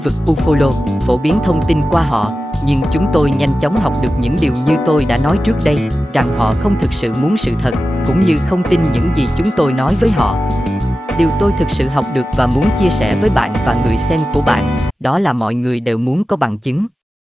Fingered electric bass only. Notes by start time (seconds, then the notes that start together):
0.09 A1
0.39 G1
0.87 G2
1.01 B1
1.31 G1
1.92 D2
2.54 G1
2.84 G1
3.32 G2
3.46 B1
3.76 G1
4.37 D2
4.99 G1
5.29 A1
5.76 A2
5.90 C#2
6.21 A1
6.82 E1
7.43 A1
7.74 A1
8.21 A2
8.35 C#2
8.66 A1
9.27 E1
9.88 A1
10.19 G1
10.66 G2
10.80 B1
11.11 G1
11.72 D2
12.33 G1
12.64 G1
13.11 G2
13.25 B1
13.55 G1
14.33 G1
14.47 D2
14.78 G1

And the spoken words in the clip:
vực ufolo, phổ biến thông tin qua họ, nhưng chúng tôi nhanh chóng học được những điều như tôi đã nói trước đây, rằng họ không thực sự muốn sự thật, cũng như không tin những gì chúng tôi nói với họ. Điều tôi thực sự học được và muốn chia sẻ với bạn và người xem của bạn, đó là mọi người đều muốn có bằng chứng.